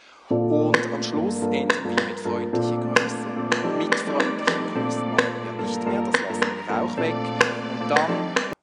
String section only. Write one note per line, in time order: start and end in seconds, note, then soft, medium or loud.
0.31 1.13 A#2 medium
0.31 1.13 A3 medium
0.31 1.13 D5 medium
1.14 2.52 G2 medium
1.14 2.52 F3 medium
1.14 2.52 A#4 medium
2.53 3.63 A#2 medium
2.53 4.73 A3 medium
2.53 5.56 D5 medium
3.64 4.74 F2 medium
3.64 4.74 C3 medium
3.64 4.74 G3 medium
3.64 4.74 D#4 medium
4.75 5.58 A#2 medium
4.75 5.58 A3 medium
5.59 6.96 G2 medium
5.59 6.96 F3 medium
5.59 6.96 A#4 medium
6.97 8.08 A#2 medium
6.97 8.53 A3 medium
6.97 8.53 D5 medium
8.09 8.53 F2 medium
8.09 8.53 C3 medium
8.09 8.53 G3 medium
8.09 8.53 D#4 medium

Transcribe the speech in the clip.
Und am Schluss enden wir mit freundliche Grüße mit freundlichen Grüßen machen wir nicht mehr, das lassen wir auch weg. Und dann